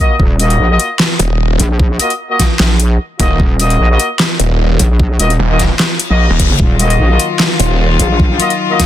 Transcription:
0.00 brass ensemble A#3 F4 F#4 D#5
0.20 wobble bass D#1, kick
0.40 brass ensemble A#3 F4 F#4 D#5, closed hi-hat
0.50 closed hi-hat
0.60 wobble bass A#1
0.70 brass ensemble A#3 F4 F#4 D#5
0.80 closed hi-hat
1.00 snare, clap
1.20 detuned saw bass D#1, closed hi-hat
1.30 detuned saw bass D#1
1.60 wobble bass A#1, closed hi-hat
1.80 kick
2.00 brass ensemble A#3 F4 F#4 D#5, closed hi-hat
2.10 closed hi-hat
2.30 brass ensemble A#3 F4 F#4 D#5
2.40 kick, snare, closed hi-hat
2.60 wobble bass A#1, snare, clap
2.80 closed hi-hat
3.20 detuned saw bass D#1, brass ensemble A#3 F4 F#4 D#5, kick, closed hi-hat
3.40 wobble bass D#1, kick
3.60 brass ensemble A#3 F4 F#4 D#5, closed hi-hat
3.70 closed hi-hat
3.80 wobble bass A#1
3.90 brass ensemble A#3 F4 F#4 D#5
4.00 closed hi-hat
4.20 snare, clap
4.40 detuned saw bass D#1, closed hi-hat
4.50 detuned saw bass D#1
4.80 wobble bass A#1, closed hi-hat
5.00 kick
5.20 wobble bass D#1, brass ensemble A#3 F4 F#4 D#5, closed hi-hat
5.30 closed hi-hat
5.39 detuned saw bass D#1
5.50 detuned saw bass D#1, brass ensemble A#3 F4 F#4 D#5
5.59 kick, snare, closed hi-hat
5.79 snare, clap, reverse cymbal
6.00 closed hi-hat
6.10 wobble bass A#1, brass ensemble A#3 F4 F#4 D#5
6.30 detuned saw bass D#1
6.40 kick, closed hi-hat
6.50 wobble bass F#1
6.60 wobble bass D#1, string section D#3 F#3 F4, kick
6.80 brass ensemble A#3 F4 F#4 D#5, closed hi-hat
6.90 closed hi-hat
6.99 wobble bass A#1
7.10 brass ensemble A#3 F4 F#4 D#5
7.20 closed hi-hat
7.40 snare, clap
7.60 detuned saw bass D#1, closed hi-hat
7.70 detuned saw bass D#1
8.00 wobble bass A#1, closed hi-hat
8.20 kick
8.40 brass ensemble A#3 F4 F#4 D#5, closed hi-hat
8.50 closed hi-hat
8.70 brass ensemble A#3 F4 F#4 D#5
8.80 kick, snare, closed hi-hat

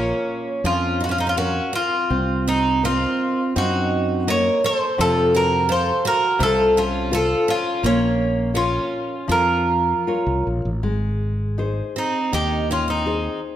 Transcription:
Already playing: fretless electric bass A#1, twelve-string acoustic guitar A#3, bouzouki C#4, nylon-string guitar F4 A#4 C#5
0.64 fretless electric bass F2, nylon-string guitar F3, twelve-string acoustic guitar C#4, bouzouki F4
1.00 twelve-string acoustic guitar D#4, bouzouki F#4
1.09 twelve-string acoustic guitar C#4, bouzouki F4
1.18 twelve-string acoustic guitar C4, bouzouki D#4
1.27 twelve-string acoustic guitar C#4, bouzouki F4
1.37 twelve-string acoustic guitar C#4, bouzouki F#4, nylon-string guitar A#4 F5
1.73 twelve-string acoustic guitar C4, bouzouki F4
2.10 fretless electric bass C2, nylon-string guitar C4
2.48 twelve-string acoustic guitar C4, bouzouki D#4
2.83 twelve-string acoustic guitar C4, bouzouki F4, nylon-string guitar A#4 C5 D#5
3.56 fretless electric bass F#2, nylon-string guitar C4, twelve-string acoustic guitar D#4, bouzouki F#4
4.27 nylon-string guitar A#3 D#5, twelve-string acoustic guitar A#4, bouzouki C#5
4.64 twelve-string acoustic guitar A4, bouzouki C5
4.98 fretless electric bass F2, nylon-string guitar C3, twelve-string acoustic guitar F4, bouzouki A4
5.35 twelve-string acoustic guitar F#4, bouzouki A#4
5.69 twelve-string acoustic guitar A4, nylon-string guitar C5 F5, bouzouki C5
6.05 twelve-string acoustic guitar F#4, bouzouki A#4
6.39 fretless electric bass C2, nylon-string guitar C3, twelve-string acoustic guitar F4, bouzouki A4
6.77 twelve-string acoustic guitar C#4, bouzouki F4
7.11 nylon-string guitar F4 A4 C5, twelve-string acoustic guitar F4, bouzouki A4
7.48 twelve-string acoustic guitar C#4, bouzouki F4
7.83 fretless electric bass A#1, nylon-string guitar A#3, twelve-string acoustic guitar A#3, bouzouki C#4
8.54 twelve-string acoustic guitar C#4, nylon-string guitar F4 A#4 C#5, bouzouki F4
9.28 fretless electric bass F2, nylon-string guitar F3, twelve-string acoustic guitar F4, bouzouki A#4
10.07 nylon-string guitar F4 A#4 C#5
10.26 fretless electric bass C2
10.47 fretless electric bass A#1
10.65 fretless electric bass A1
10.83 fretless electric bass G#1, nylon-string guitar G#3
11.58 nylon-string guitar D#4 G#4 C5
11.96 twelve-string acoustic guitar C4, bouzouki D#4
12.32 fretless electric bass D#2, nylon-string guitar D#3, twelve-string acoustic guitar D#4, bouzouki G4
12.71 twelve-string acoustic guitar C#4, bouzouki F4
12.88 twelve-string acoustic guitar C4, bouzouki D#4
13.06 nylon-string guitar D#4 G#4 C5

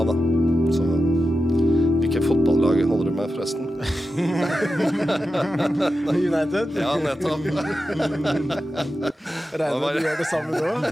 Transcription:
Already playing: synth drone E2 B2, analog synth pad D4 E4 G4
3.16 synth drone E2 B2, analog synth pad D4
4.21 analog synth pad E4
7.00 analog synth pad G4

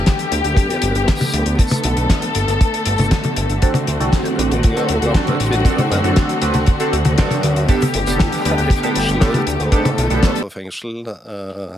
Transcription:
Already playing: string section D3 A3 B3 G4
0.06 kick, snare, closed hi-hat
0.19 closed hi-hat
0.32 analog synth bass D2, closed hi-hat
0.44 analog synth bass D2, closed hi-hat
0.57 kick, closed hi-hat
0.70 closed hi-hat
0.82 analog synth bass G1, closed hi-hat
0.95 analog synth bass G1, closed hi-hat
1.08 kick, snare, closed hi-hat
1.21 closed hi-hat, high tom
1.33 analog synth bass D2, closed hi-hat
1.46 analog synth bass D2, closed hi-hat
1.59 string section A4, kick, closed hi-hat
1.71 closed hi-hat, high tom
1.84 analog synth bass B1, closed hi-hat
1.97 analog synth bass B1, closed hi-hat
2.10 kick, snare, closed hi-hat
2.22 closed hi-hat
2.35 analog synth bass G1, closed hi-hat
2.48 analog synth bass G1, closed hi-hat
2.61 kick, closed hi-hat
2.74 closed hi-hat
2.86 analog synth bass G1, closed hi-hat
2.98 analog synth bass G1, closed hi-hat, high tom
3.11 kick, snare, closed hi-hat
3.24 closed hi-hat, high tom
3.36 analog synth bass G1, closed hi-hat
3.50 analog synth bass G1, closed hi-hat
3.62 analog polysynth C4 D4 F#4 A4, string section C4 F#4, kick, closed hi-hat
3.74 closed hi-hat, high tom
3.87 analog synth bass D2, closed hi-hat
4.00 analog synth bass C2, analog polysynth C4 D4 F#4 A4, closed hi-hat
4.13 kick, snare, closed hi-hat
4.25 closed hi-hat
4.38 analog synth bass A1, analog polysynth C4 D4 F#4 B4, closed hi-hat
4.51 analog synth bass A1, closed hi-hat
4.63 kick, closed hi-hat
4.77 analog polysynth C4 D4 F#4 A4, closed hi-hat
4.89 analog synth bass D2, closed hi-hat
5.02 analog synth bass D2, closed hi-hat
5.14 analog polysynth C4 D4 F#4 A4, kick, snare, closed hi-hat
5.27 closed hi-hat, high tom
5.40 analog synth bass A1, closed hi-hat
5.53 analog synth bass A1, closed hi-hat
5.65 analog polysynth C4 D4 F#4 A4, kick, closed hi-hat
5.78 closed hi-hat, high tom
5.91 analog synth bass F#2, closed hi-hat
6.04 analog synth bass F#2, analog polysynth C4 D4 F#4 A4, closed hi-hat
6.16 kick, snare, closed hi-hat
6.29 closed hi-hat
6.42 analog synth bass D2, analog polysynth C4 D4 F#4 B4, closed hi-hat
6.54 analog synth bass D2, closed hi-hat, high tom
6.66 kick, closed hi-hat
6.80 analog polysynth C4 D4 F#4 A4, closed hi-hat
6.93 analog synth bass D2, closed hi-hat
7.05 analog synth bass D2, closed hi-hat, high tom
7.18 analog polysynth C4 D4 F#4 A4, kick, snare, closed hi-hat
7.31 closed hi-hat, high tom
7.43 analog synth bass D2, closed hi-hat
7.56 analog synth bass D2, closed hi-hat
7.69 string section A3 B3 G4, analog polysynth B3 D4 G4 A4, kick, closed hi-hat
7.82 closed hi-hat, high tom
7.94 analog synth bass G1, closed hi-hat
8.07 analog synth bass F1, analog polysynth B3 D4 G4 A4, closed hi-hat
8.19 kick, snare, closed hi-hat
8.32 closed hi-hat
8.45 analog synth bass D2, analog polysynth B3 D4 G4 B4, closed hi-hat
8.58 analog synth bass D2, closed hi-hat
8.70 kick, closed hi-hat
8.83 analog polysynth B3 D4 G4 A4, closed hi-hat
8.95 analog synth bass G1, closed hi-hat
9.08 analog synth bass G1, closed hi-hat
9.21 analog polysynth B3 D4 G4 A4, kick, snare, closed hi-hat
9.34 closed hi-hat, high tom
9.47 analog synth bass D2, closed hi-hat
9.60 analog synth bass D2, closed hi-hat
9.72 analog polysynth B3 D4 G4 A4, string section A4, kick, closed hi-hat
9.85 closed hi-hat, high tom
9.98 analog synth bass B1, closed hi-hat
10.10 analog synth bass B1, analog polysynth B3 D4 G4 A4, closed hi-hat
10.23 kick, snare, closed hi-hat
10.36 closed hi-hat

